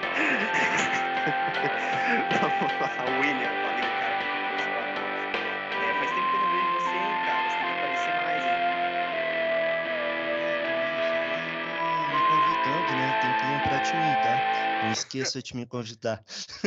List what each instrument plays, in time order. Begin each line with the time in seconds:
Already playing: analog synth pad G4
0.01 picked electric bass F1, distorted electric guitar F2 C3, overdriven electric guitar F3 A3 C4, clean electric guitar A4, analog synth pad F5 G5 A5, kick, open hi-hat
0.05 distorted electric guitar F3, overdriven electric guitar F4 A4
0.23 snare
0.41 clean electric guitar G4, flute A5, kick, open hi-hat
0.78 distorted electric guitar F2 C3 F3, clean electric guitar A4, flute G5, snare, open hi-hat
1.17 distorted electric guitar C3 F3, clean electric guitar C5, kick, open hi-hat
1.54 picked electric bass F1, distorted electric guitar F2 C3 F3, clean electric guitar B4, flute G5, open hi-hat
1.74 snare
1.93 picked electric bass F1, clean electric guitar A4, kick, open hi-hat
2.31 picked electric bass F1, distorted electric guitar F2 C3 F3, clean electric guitar G4, snare, open hi-hat
2.67 picked electric bass F1, distorted electric guitar C3 F3, clean electric guitar G4, open hi-hat
3.05 picked electric bass G1, distorted electric guitar G2 D3 G3, overdriven electric guitar G3 B3 D4, clean electric guitar A4, analog synth pad D5 B5 D6, flute G5, kick, open hi-hat
3.09 overdriven electric guitar B4
3.26 snare
3.45 clean electric guitar G4, kick, open hi-hat
3.81 distorted electric guitar G2 D3 G3, clean electric guitar A4, snare, open hi-hat
4.20 distorted electric guitar D3 G3, clean electric guitar B4, kick, open hi-hat
4.57 picked electric bass G1, distorted electric guitar G2 D3 G3, clean electric guitar B4, open hi-hat
4.96 picked electric bass G1, clean electric guitar A4, kick, open hi-hat
5.33 picked electric bass G1, distorted electric guitar G2 D3 G3, clean electric guitar G4, snare, open hi-hat
5.71 picked electric bass F1, distorted electric guitar D3 G3, clean electric guitar G4, flute B5, open hi-hat
6.08 distorted electric guitar F2 C3 F3, analog synth pad F4 C5 A5 C6, flute C6
6.47 distorted electric guitar C3 F3
6.85 distorted electric guitar F2 C3 F3, flute A5
7.24 distorted electric guitar C3 F3
7.61 distorted electric guitar F2 C3 F3, flute F5
7.99 distorted electric guitar C3 F3
8.36 distorted electric guitar F2 C3 F3
8.72 distorted electric guitar C3 F3
9.09 distorted electric guitar E2 B2 E3, analog synth pad E4 D5 G#5 B5, flute E5
9.48 distorted electric guitar B2 E3
9.85 distorted electric guitar E2 B2 E3, flute D5
10.24 distorted electric guitar B2 E3, flute D5
10.60 distorted electric guitar E2 B2 E3, flute E5
10.98 distorted electric guitar B2 E3
11.34 distorted electric guitar E2 B2 E3
11.73 distorted electric guitar B2 E3, flute B5
12.10 distorted electric guitar A2 E3 A3, analog synth pad C5 G5 A5, flute C6
12.49 distorted electric guitar E3 A3, flute B5
12.86 distorted electric guitar A2 E3 A3, flute A5
13.23 distorted electric guitar E3 A3
13.60 distorted electric guitar A2 E3 A3, flute G5
13.97 distorted electric guitar E3 A3
14.35 distorted electric guitar A2 E3 A3
14.72 distorted electric guitar E3 A3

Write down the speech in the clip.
Vamos lá, William, valeu, cara, por ter participado hoje. É, faz tempo que eu não vejo você, hein, cara. Você tem que aparecer mais, hein? É, também é só indo me convidando, né? Tem que lembrar de mim, tá? Não esqueça de me convidar.